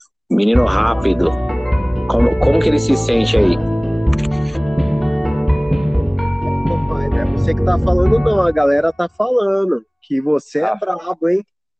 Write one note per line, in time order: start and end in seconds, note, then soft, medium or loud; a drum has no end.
0.55 0.74 B1 medium
0.55 0.72 B3 medium
0.55 0.72 D4 medium
0.55 0.72 F#4 medium
0.55 0.62 F#4 medium
0.55 0.72 B4 medium
0.55 kick medium
0.55 closed hi-hat medium
0.79 0.98 B1 medium
0.79 0.95 B3 medium
0.79 0.95 D4 medium
0.79 1.26 E4 medium
0.79 0.95 F#4 medium
0.79 0.95 B4 medium
0.79 closed hi-hat medium
0.91 closed hi-hat soft
1.02 1.21 B1 medium
1.02 1.19 B3 medium
1.02 1.19 D4 medium
1.02 1.19 F#4 medium
1.02 1.19 D5 medium
1.02 closed hi-hat medium
1.25 1.44 B1 medium
1.25 1.42 B3 medium
1.25 1.42 D4 medium
1.25 1.42 F#4 medium
1.25 1.50 F#4 medium
1.25 1.42 D5 medium
1.25 closed hi-hat medium
1.38 closed hi-hat soft
1.48 1.68 B1 medium
1.48 1.66 B3 medium
1.48 1.66 D4 medium
1.48 1.66 F#4 medium
1.48 1.65 A4 medium
1.48 1.66 B4 medium
1.48 closed hi-hat medium
1.60 closed hi-hat soft
1.65 1.72 C5 medium
1.72 1.91 B1 medium
1.72 1.89 B3 medium
1.72 1.89 D4 medium
1.72 2.19 B4 medium
1.72 kick medium
1.72 closed hi-hat medium
1.84 closed hi-hat soft
1.96 2.15 B1 medium
1.96 2.12 B3 medium
1.96 2.12 D4 medium
1.96 2.13 F#4 medium
1.96 2.12 A4 medium
1.96 closed hi-hat medium
2.19 2.38 B1 medium
2.19 2.36 B3 medium
2.19 2.36 D4 medium
2.19 2.36 F#4 soft
2.19 2.36 A4 medium
2.19 2.42 A4 medium
2.19 kick medium
2.19 closed hi-hat medium
2.31 closed hi-hat soft
2.42 2.62 A1 loud
2.42 2.59 A3 medium
2.42 2.59 C4 medium
2.42 2.59 E4 medium
2.42 2.59 A4 medium
2.42 2.91 A4 medium
2.42 kick medium
2.42 closed hi-hat medium
2.66 2.85 A1 medium
2.66 2.83 A3 medium
2.66 2.83 C4 medium
2.66 2.83 E4 medium
2.66 2.83 A4 medium
2.66 closed hi-hat medium
2.78 closed hi-hat soft
2.89 3.09 A1 medium
2.89 3.06 A3 medium
2.89 3.06 C4 medium
2.89 3.06 E4 soft
2.89 3.06 G4 medium
2.89 2.97 G4 medium
2.89 closed hi-hat medium
3.13 3.32 A1 medium
3.13 3.30 A3 medium
3.13 3.30 C4 medium
3.13 3.30 E4 soft
3.13 3.37 F#4 medium
3.13 3.30 A4 medium
3.13 closed hi-hat medium
3.25 closed hi-hat soft
3.36 3.56 A1 medium
3.36 3.53 A3 medium
3.36 3.53 C4 medium
3.36 3.53 E4 medium
3.36 4.03 E4 medium
3.36 3.53 B4 medium
3.36 kick medium
3.36 closed hi-hat medium
3.48 closed hi-hat soft
3.60 3.79 A1 medium
3.60 3.77 A3 medium
3.60 3.77 C4 medium
3.60 3.77 E4 medium
3.60 3.77 B4 medium
3.60 closed hi-hat medium
3.72 closed hi-hat soft
3.83 4.02 A1 medium
3.83 4.00 A3 medium
3.83 4.00 C4 medium
3.83 4.00 E4 medium
3.83 4.00 G4 medium
3.83 closed hi-hat medium
3.95 closed hi-hat soft
4.07 4.45 D2 medium
4.07 4.73 A2 medium
4.07 4.44 A3 medium
4.07 4.44 D4 medium
4.07 4.44 F#4 medium
4.07 4.44 A4 medium
4.07 kick medium
4.07 closed hi-hat medium
4.18 closed hi-hat soft
4.31 4.38 F#4 medium
4.31 closed hi-hat medium
4.53 4.73 D2 medium
4.53 4.71 A3 medium
4.53 4.70 D4 medium
4.53 5.01 E4 medium
4.53 4.71 F#4 medium
4.53 4.71 C5 medium
4.53 closed hi-hat medium
4.66 closed hi-hat soft
4.77 4.96 D2 medium
4.77 4.94 A3 medium
4.77 4.94 D4 medium
4.77 4.94 F#4 medium
4.77 4.94 C5 medium
4.77 snare medium
5.00 5.20 D2 medium
5.00 5.17 A3 medium
5.00 5.17 D4 medium
5.00 5.17 F#4 medium
5.00 5.25 F#4 medium
5.00 5.17 A4 medium
5.00 closed hi-hat medium
5.13 closed hi-hat soft
5.24 5.43 D2 loud
5.24 5.41 A3 medium
5.24 5.41 D4 medium
5.24 5.41 F#4 medium
5.24 5.32 A4 medium
5.24 5.41 B4 medium
5.24 closed hi-hat medium
5.47 5.67 D2 medium
5.47 5.64 A3 medium
5.47 5.64 D4 soft
5.47 5.64 F#4 medium
5.47 5.64 A4 medium
5.47 5.92 B4 medium
5.47 kick medium
5.47 closed hi-hat medium
5.60 closed hi-hat soft
5.71 5.90 D2 medium
5.71 5.87 A3 medium
5.71 5.87 D4 medium
5.71 5.88 F#4 medium
5.71 5.88 C5 medium
5.71 snare loud
5.94 6.33 F#1 medium
5.94 6.61 C#3 soft
5.94 6.32 A#3 medium
5.94 6.32 C#4 medium
5.94 6.32 F#4 medium
5.94 6.32 A#4 medium
5.94 kick medium
5.94 closed hi-hat medium
6.06 closed hi-hat soft
6.18 7.55 A#4 medium
6.18 closed hi-hat medium
6.41 6.60 F#1 medium
6.41 6.58 A#3 medium
6.41 6.58 C#4 medium
6.41 6.58 F#4 medium
6.41 6.58 A#4 medium
6.41 closed hi-hat medium
6.54 closed hi-hat soft
6.65 6.84 F#1 medium
6.65 6.81 A#3 medium
6.65 6.81 C#4 medium
6.65 6.82 F#4 medium
6.65 6.82 A#4 medium
6.65 snare medium
6.88 7.07 F#1 medium
6.88 7.05 A#3 medium
6.88 7.05 C#4 medium
6.88 7.05 F#4 medium
6.88 7.05 G#4 medium
6.88 closed hi-hat medium
7.01 closed hi-hat soft
7.11 7.31 F#1 medium
7.11 7.28 A#3 loud
7.11 7.28 C#4 loud
7.11 7.28 F#4 medium
7.11 7.28 A#4 loud
7.11 kick medium
7.11 snare soft
7.24 snare soft
7.34 7.54 F#1 medium
7.34 7.51 A#3 medium
7.34 7.51 C#4 medium
7.34 7.52 F#4 medium
7.34 7.51 A#4 medium
7.34 high tom medium
7.47 high tom soft
7.58 7.78 F#1 medium
7.58 7.75 A#3 medium
7.58 7.75 C#4 medium
7.58 7.75 F#4 medium
7.58 7.75 A#4 medium
7.58 mid tom medium
7.71 mid tom medium
7.82 8.01 F#1 medium
7.82 7.98 A#3 medium
7.82 7.99 C#4 medium
7.82 7.99 F#4 medium
7.82 7.99 C5 medium
7.82 floor tom medium
7.94 floor tom medium
8.05 8.27 D2 medium
8.05 8.27 A3 medium
8.05 8.27 D4 medium
8.05 8.27 F#4 medium
8.05 8.28 F#4 medium
8.05 8.27 A4 medium
8.05 kick medium
8.05 crash medium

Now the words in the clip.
Menino rápido. Como, como que ele se sente aí? Papai, não é você que tá falando, não. A galera tá falando que você é brabo, hein?